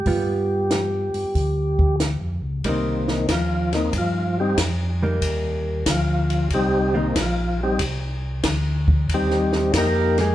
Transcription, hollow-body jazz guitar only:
X:1
M:4/4
L:1/8
Q:"Swing" 1/4=93
K:Cm
V:1 name="Hollow-body jazz guitar"
[G,=B,F]4- [G,B,F] z3 | [G,B,E] z6 [G,B,E]- | [G,B,E]2 z3 [G,B,E] z2 | z6 z [B,E] |]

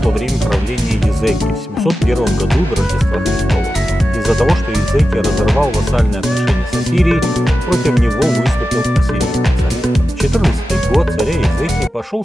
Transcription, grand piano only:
X:1
M:4/4
L:1/16
Q:"Swing 16ths" 1/4=121
K:F#m
V:1 name="Grand piano"
[D,A,Ac]8- [D,A,Ac]2 [D,A,CF] [D,A,CA] z4 | [E,A,CF]6 z4 [E,A,CF]6- | [E,A,CF]8- [E,A,CF]2 [E,A,CF]6 | z8 z2 [F,B,DA]6- |
[F,B,DA]8- [F,B,DA]2 [F,B,DA]6 | z8 z2 [G,DEB]6 |]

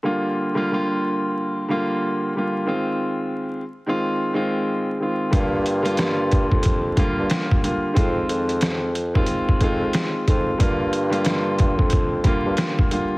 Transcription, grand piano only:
X:1
M:4/4
L:1/16
Q:"Swing 16ths" 1/4=91
K:Gphr
V:1 name="Grand piano"
[D,G,B,F]3 [D,G,B,F] [D,G,B,F]6 [D,G,B,F]4 [D,G,B,F]2 | [E,A,CF]6 z [E,A,CF]3 [E,A,CF]4 [E,A,CF]2 | [D,G,B,F]3 [D,G,B,F] [D,G,B,F]6 [D,G,B,F]4 [D,G,B,F]2 | [E,A,CF]6 z [E,A,CF]3 [E,A,CF]4 [E,A,CF]2 |
[D,G,B,F]3 [D,G,B,F] [D,G,B,F]6 [D,G,B,F]4 [D,G,B,F]2 |]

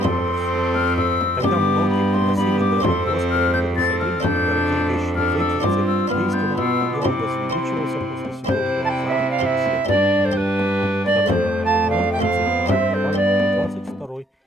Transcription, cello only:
X:1
M:3/4
L:1/8
Q:1/4=128
K:C
V:1 name="Cello" clef=bass
F,,6 | G,,6 | F,,6 | F,,6 |
G,,2 G,,2 B,,2 | C,4- C, z | C,6 | G,,6 |
F,,6 | G,,4- G,, z |]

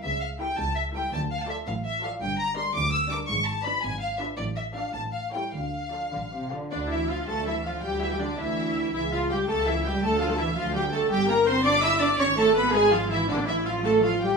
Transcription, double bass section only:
X:1
M:6/8
L:1/8
Q:3/8=110
K:Dm
V:1 name="Double bass section" clef=bass
^C,,3 C,,3 | D,,3 A,,,3 | G,,,3 D,,3 | ^G,,,3 G,,,3 |
A,,,3 A,,,3 | D,,3 A,,,3 | D,,3 D,,3 | D,,3 D,,3 |
^C,,3 C,,3 | D,,3 D,,3 | G,,,6 | ^G,,,6 |
A,,,6 |]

